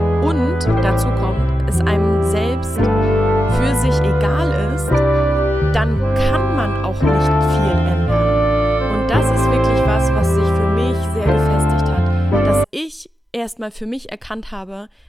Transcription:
Already playing: fingered electric bass E2, grand piano E3 G#3 D4 E4 B4, horn section G#3 B3 D4 G#4
0.32 horn section B3 B4
0.64 fingered electric bass A1, grand piano A2 A3 E4 G4, horn section G3 G4
0.69 horn section C4 E4, grand piano B4
0.77 grand piano C5
1.37 fingered electric bass C2
1.73 fingered electric bass E2, horn section G3 C4 E4 G4
2.76 fingered electric bass G1, grand piano G2 A3 F4
2.80 horn section A3 D4 F4 A4, grand piano G4 B4
3.49 fingered electric bass A1, horn section B3 B4
3.84 fingered electric bass D2, horn section D4
3.88 horn section B3 F4 B4
4.88 fingered electric bass C2, grand piano C3 C4 E4
4.92 horn section D4 G4 B4 D5, grand piano D5 B5
5.62 fingered electric bass D2
5.96 fingered electric bass G1
6.01 horn section C4 E4 G4 C5
7.00 fingered electric bass D2, grand piano D3 C4 E4
7.05 horn section A3 C4 F4 A4, grand piano A4 D5
7.09 grand piano F4
7.73 fingered electric bass E2
8.08 fingered electric bass A1, horn section D4 F4 A4 D5
8.80 horn section C4 C5
9.12 fingered electric bass A1, grand piano A2 A3 E4 G4, horn section C4 C5
9.17 horn section E4 G4, grand piano C5
9.85 fingered electric bass C2
10.20 fingered electric bass E2, horn section G3 C4 E4 G4
11.26 fingered electric bass D2, grand piano D3 A3 D4 F4 C5, horn section A3 C4 F4 A4
11.97 fingered electric bass F2
12.32 fingered electric bass G1, grand piano G2 G3 B3 F4 A4, horn section D4 F4 A4 D5
12.39 grand piano C4

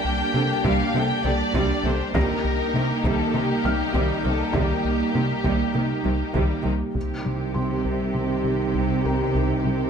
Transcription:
Already playing: analog synth pad G3 A#3 D4 G4, viola section A#3, violin section D4 G4 G5, felt piano A4 A5
0.05 analog synth bass C2
0.34 analog synth bass C3, cello section C3, viola section D3, synth arpeggio sound D4
0.64 analog synth bass C2, cello section C3, viola section G3, synth arpeggio sound G3, violin section F5, taiko
0.94 analog synth bass C3, cello section C3, viola section D3, synth arpeggio sound D4, violin section G5
1.24 analog synth bass C2, cello section C3, viola section D3, synth arpeggio sound A#3, violin section D5
1.54 analog synth bass C2, cello section C3, synth arpeggio sound G3, viola section G3, taiko
1.84 analog synth bass C2, cello section C3, viola section D3, synth arpeggio sound A#3, violin section C5
2.14 analog synth bass C2, cello section C3, synth arpeggio sound D#3, viola section G3 A#3, analog synth pad G3 A#3 D#4 G4, violin section D#4 G4 A#4, felt piano G4 A#6, taiko
2.44 analog synth bass C2
2.74 analog synth bass C3, cello section C3, viola section D#3, synth arpeggio sound A#3
3.04 analog synth bass C2, cello section C3, synth arpeggio sound D#3, viola section G3, violin section A4, taiko
3.34 analog synth bass C3, cello section C3, viola section D#3, synth arpeggio sound A#3, violin section G4
3.65 analog synth bass C2, cello section C3, viola section D#3, synth arpeggio sound G3, felt piano F6
3.94 analog synth bass C2, cello section C3, synth arpeggio sound D#3, viola section G3, taiko
4.25 analog synth bass C2, cello section C3, viola section D#3, synth arpeggio sound G3, violin section A4
4.54 analog synth bass C2, cello section C3, synth arpeggio sound D#3, viola section G3, violin section G4, taiko
4.85 analog synth bass C2
5.14 cello section C3, analog synth bass C3, viola section D#3, synth arpeggio sound A#3
5.44 analog synth bass C2, cello section C3, synth arpeggio sound D#3, viola section G3, taiko
5.74 cello section C3, analog synth bass C3, viola section D#3, synth arpeggio sound A#3
6.04 analog synth bass C2, cello section C3, viola section D#3, synth arpeggio sound G3
6.34 analog synth bass C2, cello section C3, synth arpeggio sound D#3, viola section G3, taiko
6.63 analog synth bass C2, cello section C3, viola section D#3, synth arpeggio sound G3
6.94 double bass section C2, analog synth bass C2, cello section C3, synth arpeggio sound C3, viola section D#3, analog synth pad G3 C4 D#4 G4, violin section G4 G5, taiko
7.25 analog synth bass C3, synth arpeggio sound G3
7.54 analog synth bass C3, synth arpeggio sound G3, felt piano C6
7.85 analog synth bass C2, synth arpeggio sound C3
8.15 analog synth bass C3, synth arpeggio sound G3
8.44 analog synth bass C3, synth arpeggio sound G3
8.74 analog synth bass C2, synth arpeggio sound C3
9.05 analog synth bass C2, felt piano A#4 A#5
9.34 analog synth bass C2, synth arpeggio sound C3
9.65 analog synth bass C3, synth arpeggio sound G3

